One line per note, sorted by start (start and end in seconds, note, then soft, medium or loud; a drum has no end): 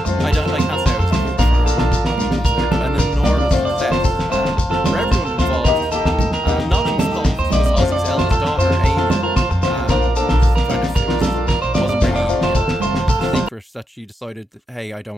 0.00 1.36 C5 medium
0.00 3.47 F5 medium
0.00 1.36 A5 medium
0.05 0.82 F2 medium
0.05 0.21 A3 medium
0.05 0.22 C4 medium
0.05 0.23 F4 medium
0.05 muted clean electric guitar stroke medium
0.05 low conga medium
0.05 shekere medium
0.19 snare medium
0.19 high conga medium
0.19 shekere soft
0.32 0.44 A4 medium
0.32 kick medium
0.32 shekere loud
0.45 0.63 C4 soft
0.45 0.61 F4 medium
0.45 0.58 A4 medium
0.45 snare medium
0.58 0.71 C5 medium
0.58 snare medium
0.58 high conga medium
0.58 low conga medium
0.58 shekere medium
0.72 0.90 C4 soft
0.72 0.88 F4 medium
0.72 0.85 A#4 medium
0.86 0.99 C5 loud
0.86 kick medium
0.86 snare medium
0.86 shekere loud
0.99 1.10 F2 medium
0.99 1.12 A4 medium
0.99 shekere soft
1.11 1.34 C2 medium
1.11 1.28 A3 medium
1.11 1.29 C4 medium
1.11 1.30 F4 medium
1.11 1.38 C5 medium
1.11 snare medium
1.11 low conga medium
1.11 shekere medium
1.25 high conga medium
1.25 shekere soft
1.38 1.71 A#1 loud
1.38 1.55 A#3 medium
1.38 1.55 D4 medium
1.38 1.56 F4 loud
1.38 1.64 A#4 medium
1.38 3.49 D5 medium
1.38 3.50 A#5 medium
1.38 kick medium
1.38 snare medium
1.38 shekere medium
1.53 shekere soft
1.64 1.78 A#3 medium
1.64 1.79 D4 medium
1.64 1.76 F4 medium
1.64 1.78 A4 medium
1.64 shekere medium
1.77 2.12 A#1 medium
1.77 1.96 D4 medium
1.77 1.94 F4 medium
1.77 2.05 A4 medium
1.77 snare medium
1.92 kick medium
1.92 shekere loud
2.05 2.31 A#4 medium
2.05 snare medium
2.05 shekere soft
2.17 2.94 A#1 medium
2.17 2.34 A#3 medium
2.17 2.35 D4 medium
2.17 2.36 F4 medium
2.17 low conga medium
2.17 shekere medium
2.31 snare medium
2.31 high conga medium
2.31 shekere soft
2.45 2.71 A#4 medium
2.45 kick medium
2.45 shekere loud
2.57 2.76 D4 medium
2.57 2.74 F4 medium
2.57 snare medium
2.71 2.97 A4 medium
2.71 snare medium
2.71 high conga medium
2.71 low conga medium
2.85 3.03 D4 soft
2.85 3.01 F4 medium
2.98 3.11 A#4 loud
2.98 kick medium
2.98 snare medium
2.98 shekere loud
3.12 3.23 A#1 loud
3.12 shekere soft
3.23 3.46 C2 medium
3.23 3.40 A#3 medium
3.23 3.41 D4 medium
3.23 3.42 F4 medium
3.23 3.37 D5 medium
3.23 snare medium
3.23 low conga medium
3.23 shekere medium
3.37 3.51 D5 medium
3.37 high conga medium
3.37 shekere soft
3.51 3.84 F1 loud
3.51 3.67 A3 medium
3.51 3.68 C4 medium
3.51 3.69 F4 medium
3.51 5.63 C5 medium
3.51 5.62 F5 medium
3.51 5.62 A5 medium
3.51 kick loud
3.51 snare medium
3.51 shekere loud
3.65 3.90 D5 medium
3.65 shekere soft
3.78 3.91 A3 medium
3.78 3.92 C4 medium
3.78 3.89 F4 medium
3.78 snare soft
3.78 shekere medium
3.90 4.23 F1 medium
3.90 4.07 F4 medium
3.90 4.04 C5 medium
3.90 snare medium
3.90 shekere soft
3.94 4.09 C4 medium
4.04 4.30 A4 medium
4.04 kick medium
4.04 shekere loud
4.19 snare medium
4.19 shekere soft
4.29 5.07 F1 loud
4.29 4.47 A3 medium
4.29 4.47 C4 medium
4.29 4.48 F4 medium
4.29 4.57 C5 medium
4.29 snare soft
4.29 low conga medium
4.29 shekere medium
4.45 snare medium
4.45 high conga medium
4.45 shekere soft
4.57 muted clean electric guitar stroke medium
4.57 kick medium
4.57 shekere loud
4.70 4.88 C4 medium
4.70 4.87 F4 medium
4.70 4.84 A4 medium
4.70 snare medium
4.84 4.98 C5 medium
4.84 snare medium
4.84 high conga medium
4.84 low conga medium
4.84 shekere medium
4.98 5.16 C4 soft
4.98 5.14 F4 medium
4.98 5.11 A#4 medium
5.11 5.24 C5 medium
5.11 kick loud
5.11 snare medium
5.11 shekere loud
5.25 5.36 F1 loud
5.25 5.37 A4 medium
5.25 shekere soft
5.38 5.60 D2 medium
5.38 5.54 A3 medium
5.38 5.55 C4 medium
5.38 5.56 F4 medium
5.38 5.64 C5 medium
5.38 snare medium
5.38 shekere medium
5.53 high conga medium
5.53 shekere soft
5.64 5.97 D#2 loud
5.64 5.81 D#3 loud
5.64 5.82 A#3 medium
5.64 5.82 D#4 medium
5.64 5.82 G4 loud
5.64 5.90 A#4 loud
5.64 7.75 D#5 medium
5.64 7.75 G5 medium
5.64 7.75 A#5 medium
5.64 kick loud
5.64 snare medium
5.64 shekere medium
5.79 shekere soft
5.92 6.05 D#3 medium
5.92 6.05 A#3 medium
5.92 6.06 D#4 medium
5.92 6.04 G4 medium
5.92 6.04 A4 medium
5.92 snare soft
5.92 shekere medium
6.05 6.37 D#2 medium
6.05 6.22 A#3 medium
6.05 6.22 D#4 medium
6.05 6.21 G4 medium
6.05 6.31 A4 medium
6.05 snare medium
6.05 shekere soft
6.19 kick loud
6.19 low conga medium
6.19 shekere medium
6.32 6.58 A#4 medium
6.32 snare medium
6.32 shekere soft
6.45 7.20 D#2 loud
6.45 6.60 D#3 medium
6.45 6.61 A#3 medium
6.45 6.62 D#4 medium
6.45 high conga medium
6.45 low conga medium
6.45 shekere medium
6.49 6.62 G4 medium
6.58 snare medium
6.58 high conga medium
6.72 6.97 A#4 medium
6.72 kick loud
6.72 shekere loud
6.85 7.02 A#3 soft
6.85 7.01 D#4 medium
6.85 7.00 G4 medium
6.85 snare medium
6.98 7.24 A4 medium
6.98 snare medium
6.98 high conga medium
6.98 low conga medium
6.98 shekere medium
7.12 7.29 A#3 soft
7.12 7.28 D#4 medium
7.12 7.27 G4 medium
7.12 shekere soft
7.24 muted clean electric guitar stroke medium
7.24 kick loud
7.24 snare medium
7.24 shekere loud
7.39 7.49 D#2 medium
7.39 7.50 C5 medium
7.39 shekere soft
7.50 7.73 A#1 medium
7.50 7.67 D#3 medium
7.50 7.68 A#3 medium
7.50 7.64 D5 medium
7.50 snare medium
7.50 low conga medium
7.50 shekere medium
7.54 7.68 D#4 medium
7.54 7.69 G4 medium
7.65 7.77 D5 medium
7.65 high conga medium
7.65 shekere soft
7.77 8.10 F2 loud
7.77 7.94 F3 medium
7.77 7.94 A3 medium
7.77 7.94 C4 medium
7.77 9.88 C5 medium
7.77 11.98 F5 medium
7.77 9.88 A5 medium
7.77 kick medium
7.77 snare medium
7.77 shekere loud
7.81 7.95 F4 medium
7.91 8.16 D5 medium
7.91 shekere soft
8.04 8.17 F3 medium
8.04 8.18 A3 medium
8.04 8.17 C4 medium
8.04 snare soft
8.04 shekere medium
8.08 8.15 F4 medium
8.16 8.50 F2 medium
8.16 8.34 A3 medium
8.16 8.32 F4 medium
8.16 8.30 C5 medium
8.16 muted steel-string acoustic guitar stroke medium
8.16 snare medium
8.16 shekere soft
8.31 8.56 A4 medium
8.31 kick medium
8.31 shekere medium
8.45 snare medium
8.45 shekere soft
8.56 9.32 F2 medium
8.56 8.72 F3 medium
8.56 8.73 A3 medium
8.56 8.74 C4 medium
8.56 8.74 F4 medium
8.56 8.83 C5 medium
8.56 shekere medium
8.70 snare medium
8.70 high conga medium
8.70 shekere soft
8.84 8.97 A4 medium
8.84 kick medium
8.84 shekere medium
8.97 9.14 A3 soft
8.97 9.13 C4 medium
8.97 9.12 F4 medium
8.97 9.10 A4 medium
8.97 snare medium
9.10 9.23 C5 medium
9.10 snare medium
9.10 high conga medium
9.10 low conga medium
9.10 shekere medium
9.23 9.41 A3 soft
9.23 9.40 C4 medium
9.23 9.39 F4 medium
9.23 9.36 A#4 medium
9.36 9.49 C5 loud
9.36 kick medium
9.36 snare medium
9.36 shekere loud
9.51 9.61 F2 loud
9.51 muted clean electric guitar stroke medium
9.51 shekere soft
9.62 9.78 F3 medium
9.62 9.79 A3 medium
9.62 9.79 C4 medium
9.62 9.80 F4 medium
9.62 9.88 C5 medium
9.62 snare medium
9.62 shekere medium
9.77 high conga medium
9.77 shekere soft
9.88 10.21 A#1 loud
9.88 10.05 F3 medium
9.88 10.06 A#3 medium
9.88 10.06 D4 medium
9.88 10.06 F4 medium
9.88 10.15 A#4 medium
9.88 12.00 D5 medium
9.88 12.00 A#5 medium
9.88 kick medium
9.88 snare medium
9.88 shekere medium
10.02 shekere soft
10.16 10.29 F3 medium
10.16 10.30 A#3 medium
10.16 10.29 D4 medium
10.16 10.28 A4 medium
10.16 muted steel-string acoustic guitar stroke medium
10.16 shekere medium
10.29 10.62 A#1 medium
10.29 10.46 A#3 medium
10.29 10.46 D4 medium
10.29 10.45 F4 medium
10.29 10.54 A4 medium
10.29 snare medium
10.29 shekere soft
10.42 kick medium
10.42 shekere medium
10.55 10.81 A#4 medium
10.55 snare medium
10.55 shekere soft
10.68 11.44 A#1 loud
10.68 10.84 F3 medium
10.68 10.85 A#3 medium
10.68 10.86 D4 medium
10.68 10.86 F4 medium
10.68 snare soft
10.68 low conga medium
10.68 shekere medium
10.83 snare medium
10.83 high conga medium
10.83 shekere soft
10.95 11.21 A#4 medium
10.95 kick medium
10.95 shekere loud
11.08 11.26 A#3 soft
11.08 11.25 D4 medium
11.08 11.24 F4 medium
11.08 snare medium
11.21 11.47 A4 medium
11.21 snare medium
11.21 high conga medium
11.21 low conga medium
11.21 shekere medium
11.34 11.52 A#3 medium
11.34 11.52 D4 medium
11.34 11.51 F4 medium
11.48 11.61 A#4 medium
11.48 kick medium
11.48 snare medium
11.48 shekere medium
11.62 11.74 A#1 loud
11.62 11.74 C5 medium
11.62 shekere soft
11.74 11.97 G1 medium
11.74 11.91 F3 medium
11.74 11.92 D4 medium
11.74 11.93 F4 medium
11.74 11.88 D5 medium
11.74 snare medium
11.74 low conga medium
11.74 shekere medium
11.88 12.01 D5 medium
11.88 high conga medium
11.88 shekere soft
12.01 12.34 F1 loud
12.01 12.18 F3 medium
12.01 12.18 A3 medium
12.01 12.19 C4 medium
12.01 12.19 F4 medium
12.01 13.49 C5 medium
12.01 13.49 F5 medium
12.01 13.49 A5 medium
12.01 kick medium
12.01 snare medium
12.01 shekere medium
12.15 12.41 D5 medium
12.15 shekere soft
12.27 12.41 F3 medium
12.27 12.42 A3 medium
12.27 12.41 C4 medium
12.27 12.39 F4 medium
12.27 shekere medium
12.40 12.73 F1 medium
12.40 12.59 A3 medium
12.40 12.58 C4 medium
12.40 12.57 F4 medium
12.40 12.55 C5 medium
12.40 snare medium
12.40 shekere soft
12.55 12.81 A4 medium
12.55 kick medium
12.55 shekere medium
12.68 snare medium
12.68 shekere soft
12.80 13.49 F1 loud
12.80 12.97 F3 medium
12.80 12.98 A3 medium
12.80 12.99 C4 medium
12.80 13.07 C5 medium
12.80 low conga medium
12.80 shekere medium
12.84 12.99 F4 medium
12.95 snare medium
12.95 shekere soft
13.08 13.20 A4 medium
13.08 kick loud
13.08 shekere loud
13.21 13.39 A3 soft
13.21 13.38 C4 medium
13.21 13.37 F4 medium
13.21 13.34 A4 medium
13.21 snare medium
13.33 13.47 C5 medium
13.33 snare medium
13.33 high conga medium
13.33 low conga medium
13.33 shekere medium